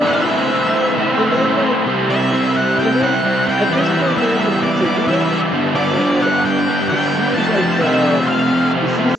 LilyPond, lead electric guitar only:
\new Staff \with { instrumentName = "Lead electric guitar" } { \time 4/4 \key c \lydian \tempo 4 = 131 e''2.~ e''8 r8 | r8 e''4 fis''8 g''8 fis''4 g''8 | e''4 e''4 d''8 d''8 e''8. r16 | r8 d''4 fis''8 g''4 g''4 |
a''4 e''4 f''4 r4 | }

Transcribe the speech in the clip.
on, and then like, and then at this point they're in the pizzeria, and he sees like the he sees